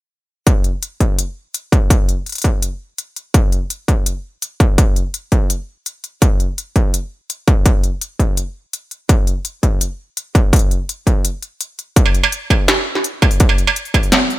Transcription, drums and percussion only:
0.47 kick loud
0.47 closed hi-hat medium
0.64 closed hi-hat soft
0.83 closed hi-hat medium
1.00 kick medium
1.00 closed hi-hat soft
1.19 closed hi-hat medium
1.54 closed hi-hat medium
1.72 kick loud
1.72 closed hi-hat soft
1.90 kick loud
1.90 closed hi-hat medium
2.09 closed hi-hat soft
2.26 closed hi-hat soft
2.29 closed hi-hat soft
2.32 closed hi-hat soft
2.35 closed hi-hat soft
2.38 closed hi-hat medium
2.42 kick medium
2.42 closed hi-hat medium
2.45 closed hi-hat soft
2.62 closed hi-hat medium
2.98 closed hi-hat medium
3.16 closed hi-hat soft
3.34 kick loud
3.34 closed hi-hat medium
3.52 closed hi-hat soft
3.70 closed hi-hat medium
3.88 kick medium
3.88 closed hi-hat soft
4.06 closed hi-hat medium
4.42 closed hi-hat medium
4.60 kick loud
4.60 closed hi-hat soft
4.78 kick loud
4.78 closed hi-hat medium
4.96 closed hi-hat soft
5.14 closed hi-hat medium
5.32 kick medium
5.32 closed hi-hat soft
5.50 closed hi-hat medium
5.86 closed hi-hat medium
6.04 closed hi-hat soft
6.22 kick loud
6.22 closed hi-hat medium
6.40 closed hi-hat soft
6.58 closed hi-hat medium
6.76 kick medium
6.76 closed hi-hat soft
6.94 closed hi-hat medium
7.30 closed hi-hat medium
7.48 kick loud
7.48 closed hi-hat soft
7.66 kick loud
7.66 closed hi-hat medium
7.84 closed hi-hat soft
8.01 closed hi-hat medium
8.19 kick medium
8.19 closed hi-hat soft
8.37 closed hi-hat medium
8.73 closed hi-hat medium
8.91 closed hi-hat soft
9.09 kick loud
9.09 closed hi-hat medium
9.27 closed hi-hat soft
9.45 closed hi-hat medium
9.63 kick medium
9.63 closed hi-hat soft
9.81 closed hi-hat medium
10.17 closed hi-hat medium
10.35 kick medium
10.35 closed hi-hat soft
10.53 kick loud
10.53 closed hi-hat medium
10.56 closed hi-hat medium
10.59 closed hi-hat soft
10.71 closed hi-hat soft
10.89 closed hi-hat medium
11.07 kick medium
11.07 closed hi-hat soft
11.25 closed hi-hat medium
11.43 closed hi-hat soft
11.61 closed hi-hat medium
11.79 closed hi-hat soft
11.96 kick loud
11.96 closed hi-hat medium
12.06 struck metal medium
12.15 closed hi-hat soft
12.24 struck metal medium
12.32 closed hi-hat medium
12.50 kick medium
12.50 closed hi-hat soft
12.50 struck metal soft
12.68 snare loud
12.68 closed hi-hat medium
12.95 snare soft
13.04 closed hi-hat medium
13.22 kick loud
13.22 closed hi-hat soft
13.22 struck metal medium
13.31 open hi-hat medium
13.40 kick loud
13.40 closed hi-hat medium
13.49 struck metal medium
13.58 closed hi-hat soft
13.67 struck metal medium
13.76 closed hi-hat medium
13.85 open hi-hat soft
13.94 kick medium
13.94 closed hi-hat soft
13.94 struck metal medium
14.03 open hi-hat soft
14.12 snare loud
14.12 closed hi-hat medium
14.30 open hi-hat soft

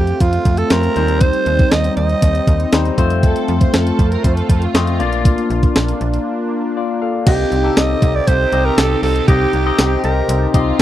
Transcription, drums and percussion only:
0.07 closed hi-hat soft
0.20 kick medium
0.20 closed hi-hat medium
0.33 closed hi-hat medium
0.45 kick medium
0.45 closed hi-hat medium
0.57 closed hi-hat medium
0.70 snare loud
0.70 closed hi-hat medium
0.83 closed hi-hat soft
0.96 closed hi-hat medium
1.08 closed hi-hat medium
1.21 kick loud
1.21 closed hi-hat medium
1.33 closed hi-hat medium
1.46 closed hi-hat medium
1.59 kick medium
1.59 closed hi-hat soft
1.72 snare loud
1.72 closed hi-hat medium
1.84 closed hi-hat medium
1.97 closed hi-hat medium
2.09 closed hi-hat soft
2.22 kick medium
2.22 closed hi-hat medium
2.35 closed hi-hat medium
2.47 kick medium
2.47 closed hi-hat medium
2.60 closed hi-hat medium
2.72 snare loud
2.72 closed hi-hat medium
2.85 closed hi-hat soft
2.98 kick medium
2.98 closed hi-hat medium
3.10 closed hi-hat medium
3.23 kick loud
3.23 closed hi-hat medium
3.36 closed hi-hat medium
3.48 closed hi-hat medium
3.61 kick medium
3.61 closed hi-hat soft
3.74 snare loud
3.74 closed hi-hat medium
3.87 closed hi-hat medium
3.99 kick medium
3.99 closed hi-hat medium
4.12 closed hi-hat soft
4.24 kick medium
4.24 closed hi-hat loud
4.37 closed hi-hat medium
4.49 kick medium
4.49 closed hi-hat medium
4.62 closed hi-hat medium
4.75 snare loud
4.75 closed hi-hat medium
4.87 closed hi-hat soft
5.00 closed hi-hat medium
5.13 closed hi-hat medium
5.25 kick loud
5.25 closed hi-hat medium
5.38 closed hi-hat medium
5.50 closed hi-hat medium
5.63 kick medium
5.63 closed hi-hat medium
5.76 snare loud
5.76 closed hi-hat medium
5.76 tambourine medium
5.88 closed hi-hat medium
6.01 closed hi-hat medium
6.14 closed hi-hat soft
7.27 kick loud
7.27 closed hi-hat medium
7.27 crash medium
7.52 closed hi-hat medium
7.77 snare loud
7.77 closed hi-hat medium
7.77 tambourine medium
8.02 kick loud
8.02 closed hi-hat medium
8.27 kick medium
8.27 closed hi-hat medium
8.52 closed hi-hat medium
8.78 snare loud
8.78 closed hi-hat medium
8.78 tambourine medium
9.03 open hi-hat medium
9.16 closed hi-hat medium
9.28 kick loud
9.28 closed hi-hat medium
9.53 closed hi-hat medium
9.78 snare loud
9.78 closed hi-hat medium
9.78 tambourine medium
10.04 closed hi-hat medium
10.29 closed hi-hat loud
10.54 kick medium
10.54 closed hi-hat medium

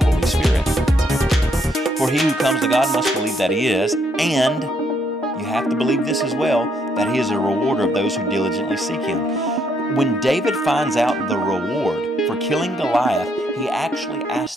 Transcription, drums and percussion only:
0.01 kick loud
0.01 closed hi-hat medium
0.12 closed hi-hat medium
0.23 open hi-hat loud
0.23 high bongo medium
0.34 closed hi-hat medium
0.44 kick loud
0.44 clap loud
0.44 closed hi-hat medium
0.44 high bongo soft
0.55 closed hi-hat medium
0.66 open hi-hat loud
0.77 closed hi-hat medium
0.77 high bongo medium
0.88 kick loud
0.88 closed hi-hat medium
0.99 closed hi-hat medium
0.99 high bongo soft
1.10 open hi-hat loud
1.20 closed hi-hat medium
1.31 kick loud
1.31 clap loud
1.31 closed hi-hat medium
1.31 high bongo medium
1.42 closed hi-hat medium
1.53 open hi-hat loud
1.53 high bongo soft
1.64 closed hi-hat medium
1.75 closed hi-hat medium
1.86 closed hi-hat medium
1.86 high bongo medium
1.97 open hi-hat loud
2.07 closed hi-hat medium
2.07 high bongo soft
2.18 clap loud
2.18 closed hi-hat medium
2.29 closed hi-hat medium
2.40 open hi-hat loud
2.40 high bongo medium
2.51 closed hi-hat medium
2.62 closed hi-hat medium
2.62 high bongo soft
2.73 closed hi-hat medium
2.84 open hi-hat loud
2.94 closed hi-hat medium
2.94 high bongo medium
3.05 clap loud
3.05 closed hi-hat medium
3.16 closed hi-hat medium
3.16 high bongo soft
3.27 open hi-hat loud
3.38 closed hi-hat medium

